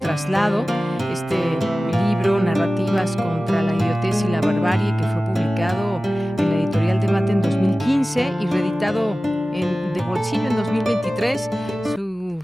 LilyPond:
\new Staff \with { instrumentName = "Nylon-string guitar" } { \clef bass \time 6/8 \key bes \lydian \tempo 4. = 61 << { r4 bes8 r4 a8 | r4 d'8. r4 r16 | r4 d'8 r4 cis'8 | r4 d'8 r4 cis'8 |
r4 d'8. r4 r16 | r4 r16 d''8 r4 r16 | } \\ { d8 f8 f8 c8 e8 e8 | bes,8 g4 g8 bes8 g8 | bes,8 aes8 aes8 a,8 a8 a8 | bes,8 g8 g8 a,8 g8 g8 |
d8 f4 f8 d'8 f8 | bes,16 a'16 a16 a'16 d'8 c''16 d''16 a'16 a16 a'16 d'16 | } >> }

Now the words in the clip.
Traslado, este libro Narrativas contra la Idiotez y la Barbarie que fue publicado en la editorial Debate en 2015 y reeditado en, de bolsillo en 2023. Su